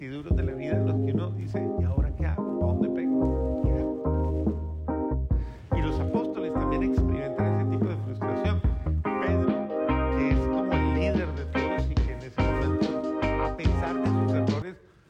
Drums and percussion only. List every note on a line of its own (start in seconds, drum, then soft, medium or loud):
0.31 kick loud
0.31 closed hi-hat medium
0.52 closed hi-hat soft
0.73 closed hi-hat medium
0.95 closed hi-hat soft
1.15 snare loud
1.15 closed hi-hat medium
1.36 closed hi-hat soft
1.55 closed hi-hat medium
1.77 closed hi-hat medium
1.97 kick loud
1.97 closed hi-hat medium
2.20 closed hi-hat soft
2.39 closed hi-hat medium
2.61 closed hi-hat medium
2.80 snare loud
2.80 closed hi-hat medium
3.04 closed hi-hat soft
3.22 closed hi-hat medium
3.44 closed hi-hat soft
3.64 kick loud
3.64 closed hi-hat medium
3.85 closed hi-hat medium
4.04 closed hi-hat medium
4.28 closed hi-hat soft
4.46 snare loud
4.46 closed hi-hat medium
4.70 closed hi-hat medium
4.89 snare soft
4.89 closed hi-hat medium
5.11 closed hi-hat soft
5.30 kick loud
5.30 closed hi-hat medium
5.52 closed hi-hat medium
5.72 kick medium
5.72 closed hi-hat loud
5.95 closed hi-hat medium
6.14 snare loud
6.14 closed hi-hat medium
6.37 closed hi-hat medium
6.56 closed hi-hat medium
6.79 closed hi-hat soft
6.97 kick loud
6.97 closed hi-hat medium
7.19 closed hi-hat soft
7.39 closed hi-hat medium
7.61 closed hi-hat soft
7.81 snare loud
7.81 closed hi-hat medium
8.03 closed hi-hat medium
8.23 closed hi-hat medium
8.45 closed hi-hat medium
8.64 kick loud
8.64 closed hi-hat medium
8.87 closed hi-hat medium
9.07 closed hi-hat loud
9.28 closed hi-hat medium
9.47 snare loud
9.47 closed hi-hat medium
9.70 closed hi-hat medium
9.90 closed hi-hat medium
10.12 closed hi-hat medium
10.31 kick loud
10.31 closed hi-hat medium
10.53 closed hi-hat soft
10.73 closed hi-hat medium
10.95 closed hi-hat medium
11.14 snare loud
11.14 closed hi-hat medium
11.37 closed hi-hat medium
11.57 snare soft
11.57 closed hi-hat medium
11.78 closed hi-hat medium
11.97 kick loud
11.97 closed hi-hat medium
12.20 closed hi-hat soft
12.40 kick medium
12.40 closed hi-hat loud
12.61 closed hi-hat soft
12.81 snare loud
12.81 closed hi-hat medium
13.03 closed hi-hat soft
13.22 closed hi-hat medium
13.45 closed hi-hat medium
13.64 kick loud
13.64 closed hi-hat medium
13.87 closed hi-hat medium
14.06 closed hi-hat medium
14.28 closed hi-hat soft
14.47 snare loud
14.47 closed hi-hat loud